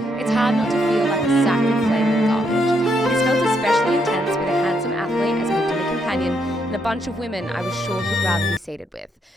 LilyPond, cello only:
\new Staff \with { instrumentName = "Cello" } { \clef bass \time 6/8 \key d \phrygian \tempo 4. = 99 d4. d4. | des4. d4. | \key f \mixolydian c2. | d2. |
ees2. | f,2~ f,8 r8 | bes,4. g,4. | }